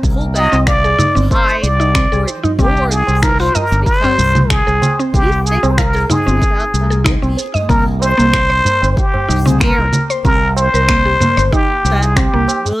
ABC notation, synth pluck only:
X:1
M:4/4
L:1/16
Q:"Swing 16ths" 1/4=94
K:Cm
V:1 name="Synth pluck"
C3 C f A E C4 E C A z E | C z3 E F e z2 C z3 A z C- | C3 C f A E C4 A E C z e | B, z2 B, z c4 z E C B, z2 c |
C3 B B, G B, c E z3 C B, z2 |]